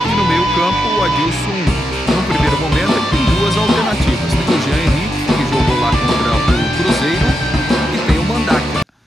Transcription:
0.05 E1 G2 D3 B4
0.30 G2 D3
0.45 B1 G2 E3
0.71 G1 G2 D3
0.86 G2 D3
0.97 B1
1.11 G2 D3
1.25 B1 G2 E3
1.52 G2 D3
1.67 C2 C3 G3, kick, open hi-hat
1.91 C3 G3, open hi-hat
2.06 C2 C3 A3, snare, open hi-hat
2.31 C2 C3 G3 A4, open hi-hat
2.40 kick
2.47 C3 G3 B4, kick, open hi-hat
2.59 C2
2.71 C3 G3 C5, kick, open hi-hat
2.80 G2
2.86 C3 A3 D5, snare, open hi-hat
3.12 C2 C3 G3 C5, kick, open hi-hat
3.27 A1 C3 G3, kick, open hi-hat
3.53 C3 G3, open hi-hat
3.66 E2 C3 A3, snare, open hi-hat
3.91 C2 C3 G3, open hi-hat
4.00 kick
4.07 C3 G3, kick, open hi-hat
4.20 E2
4.32 C3 G3, kick, open hi-hat
4.47 G2 C3 A3, snare, open hi-hat
4.72 C3 G3, kick, open hi-hat
4.87 G1 G2 D3, kick, open hi-hat
5.11 G2 D3, open hi-hat
5.26 G1 G2 E3, snare, open hi-hat
5.52 G1 G2 D3 A4, open hi-hat
5.60 kick
5.67 G2 D3 B4, kick, open hi-hat
5.81 G1
5.92 G2 D3 D5, kick, open hi-hat
6.01 D2
6.07 G2 E3, snare, open hi-hat
6.32 G1 G2 D3 D5, kick, open hi-hat
6.46 E1 G2 D3 G5, kick, open hi-hat
6.72 G2 D3, open hi-hat
6.87 B1 G2 E3, snare, open hi-hat
7.13 G1 G2 D3, open hi-hat
7.21 kick
7.28 G2 D3, kick, open hi-hat
7.41 B1
7.53 G2 D3, kick, open hi-hat
7.68 D2 G2 E3, snare, open hi-hat
7.94 G2 D3, snare
8.09 D2 D3 A3, kick, open hi-hat
8.34 D3 A3, open hi-hat
8.49 D2 D3 B3, snare, open hi-hat
8.74 D2 D3 A3 D5, open hi-hat

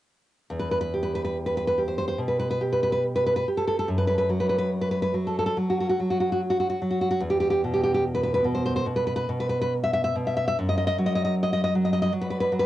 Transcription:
0.50 E2
0.60 B4
0.71 B4
0.81 B4
0.94 G4
1.03 B4
1.15 B4
1.25 B4
1.46 B4
1.57 B4
1.67 B4
1.78 G4
1.88 C5
1.98 C5
2.08 C5
2.18 B2
2.28 B4
2.39 B4
2.50 B4
2.61 G4
2.72 B4
2.83 B4
2.92 B4
3.16 B4
3.26 B4
3.36 B4
3.48 G4
3.57 A4
3.67 A4
3.79 A4
3.88 F#2
3.98 B4
4.07 B4
4.18 B4
4.29 F#3
4.40 B4
4.49 B4
4.58 B4
4.81 B4
4.91 B4
5.02 B4
5.14 F#3
5.27 A4
5.39 A4
5.46 A4
5.57 F#3
5.70 F#4
5.80 F#4
5.90 F#4
6.00 F#3
6.10 F#4
6.20 F#4
6.32 F#4
6.50 F#4
6.60 F#4
6.70 F#4
6.82 F#3
6.91 F#4
7.01 F#4
7.11 F#4
7.20 E2
7.30 G4
7.40 G4
7.50 G4
7.64 B2
7.74 G4
7.83 G4
7.94 G4
8.15 B4
8.23 B4
8.34 B4
8.44 B2
8.55 C5
8.66 C5
8.76 C5
8.86 B2
8.96 B4
9.07 B4
9.16 B4
9.29 B2
9.40 B4
9.49 B4
9.62 B4
9.84 E5
9.93 E5
10.04 E5
10.16 B2
10.27 E5
10.37 E5
10.48 E5
10.59 F#2
10.69 D#5
10.78 D#5
10.87 D#5
10.98 F#3
11.06 D#5
11.15 D#5
11.25 D#5
11.43 D#5
11.53 D#5
11.64 D#5
11.75 F#3
11.85 D#5
11.93 D#5
12.02 D#5
12.13 F#3
12.21 B4
12.30 B4
12.40 B4
12.52 F#3
12.59 B4

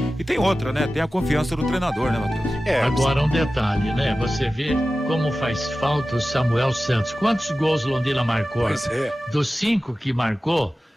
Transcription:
Already playing: B1
0.37 A1 D3 G3 D4 E4 A4
0.63 D4 E4 A4
0.79 D3 G3 D4 E4 A4
1.20 E1 E3 B3 D4 G4
1.61 E3 B3 D4 G4 B5
1.91 G5
2.02 A1 D3 G3 D4 E4 A4
2.29 D4 E4 A4 A5
2.44 D3 G3 D4 E4 A4
2.75 B5
2.87 B1 B2 F#3 A3 D#4 F#4
3.18 A5
3.30 B2 F#3 A3 D#4 F#4
3.62 G5
3.75 A1 D3 G3 D4 E4 A4
4.04 D4 E4 A4
4.21 D3 G3 D4 E4 A4
4.67 D2 D3 A3 C4 F#4 A4 D5

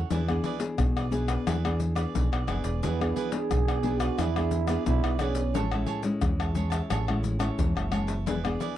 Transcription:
0.10 E2 E3 B3 D4 E4 G#4 B4 D5, pandeiro, maracas, surdo
0.28 B3 D4 G#4 B4 D5, pandeiro, tamborim, maracas, surdo
0.44 E4 G#4 B4 D5, pandeiro
0.60 B3 D4 G#4, muted cavaquinho stroke, pandeiro, maracas
0.78 B1 B2, pandeiro, tamborim, maracas, surdo
0.97 G#4 B4 D5, pandeiro, tamborim, maracas
1.11 B3 D4 E4 G#4 B4 D5, pandeiro, maracas
1.28 G#4 B4 D5, pandeiro, tamborim, maracas, surdo
1.46 E2 E3 E4 G#4 B4 D5, pandeiro, tamborim, maracas, surdo
1.64 B3 D4 G#4 B4 D5, pandeiro, tamborim, maracas, surdo
1.80 muted cavaquinho stroke, pandeiro, maracas
1.95 B3 D4 G#4 B4 D5, pandeiro, tamborim, maracas
2.14 B1 B2, pandeiro, maracas, surdo
2.32 B1 G#4 B4 D5, pandeiro, tamborim, maracas, surdo
2.47 F#1 B3 D4 E4 G#4 B4 D5, pandeiro, tamborim, surdo
2.64 E1 G#4 B4 D5, pandeiro, maracas
2.82 E2 E3 B3 E4 G#4 B4 D5, pandeiro, maracas, surdo
3.00 B3 D4 G#4 B4 D5, pandeiro, tamborim, maracas, surdo
3.16 E4 G#4 B4 D5, pandeiro, maracas
3.31 B3 D4 G#4, muted cavaquinho stroke, pandeiro, maracas
3.50 B1 B2, pandeiro, tamborim, maracas, surdo
3.68 G#4 B4 D5, pandeiro, tamborim, maracas
3.83 B3 D4 E4 G#4 B4 D5, pandeiro
4.00 F#4 G#4 B4 D5, pandeiro, tamborim, maracas, surdo
4.18 E2 E3 E4 G#4 B4 D5, pandeiro, tamborim, maracas, surdo
4.36 B3 D4 G#4 B4 D5, pandeiro, tamborim, maracas, surdo
4.51 muted cavaquinho stroke, pandeiro, maracas
4.67 B3 D4 G#4 B4 D5, pandeiro, tamborim, maracas
4.86 B1 B2 E4, pandeiro, maracas, surdo
5.04 B1 G#4 B4 D5, pandeiro, tamborim, maracas, surdo
5.19 B3 C#4 D4 E4 G#4 B4 D5, pandeiro, tamborim, maracas
5.35 G#4 B4 D5, pandeiro, maracas
5.54 A1 A2 G#3 C#4 E4 G#4 C#5 E5 A5, pandeiro, maracas, surdo
5.72 G#3 C#4 E4 C#5 E5 A5, pandeiro, tamborim, maracas, surdo
5.86 G#4 C#5 E5 A5, pandeiro
6.03 G#3 C#4 E4, muted cavaquinho stroke, pandeiro, maracas
6.21 E2 E3, pandeiro, tamborim, maracas, surdo
6.40 C#5 E5 A5, pandeiro, tamborim, maracas
6.55 G#3 C#4 E4 G#4 C#5 E5 A5, pandeiro, maracas
6.70 C#5 E5 A5, pandeiro, tamborim, maracas, surdo
6.90 A1 A2 G#4 C#5 E5 A5, pandeiro, tamborim, maracas, surdo
7.07 G#3 C#4 E4 C#5 E5 A5, pandeiro, tamborim, maracas, surdo
7.23 muted cavaquinho stroke, pandeiro, maracas
7.39 G#3 C#4 E4 C#5 E5 A5, pandeiro, tamborim, maracas
7.59 E2 E3, pandeiro, maracas, surdo
7.75 F#1 C#5 E5 A5, pandeiro, tamborim, maracas, surdo
7.91 G#3 C#4 E4 G#4 C#5 E5 A5, pandeiro, tamborim
8.07 C#5 E5 A5, pandeiro, maracas
8.26 E1 E3 B3 D4 E4 G#4 B4 D5, pandeiro, maracas, surdo
8.44 B3 D4 G#4 B4 D5, pandeiro, tamborim, maracas, surdo
8.60 E4 G#4 B4 D5, pandeiro, maracas

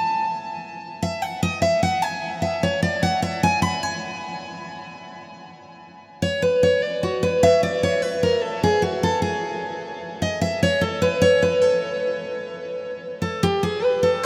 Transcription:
Already playing: A5
1.03 E5
1.22 F#5
1.43 D#5
1.62 E5
1.83 F#5
2.02 G#5
2.42 E5
2.63 C#5
2.83 D5
3.03 F#5
3.22 E5
3.43 G#5
3.62 B5
3.83 G#5
6.22 C#5
6.42 B4
6.63 C#5
6.83 D5
7.03 F#4
7.23 B4
7.43 E5
7.63 D5
7.83 C#5
8.02 B4
8.23 A#4
8.42 A4
8.63 G#4
8.82 F#4
9.03 A4
9.22 G#4
10.22 D#5
10.41 E5
10.63 C#5
10.81 A4
11.02 B4
11.22 C#5
11.42 B4
11.62 A4
13.22 A4
13.43 G4
13.63 G#4
13.84 B4
14.03 A4

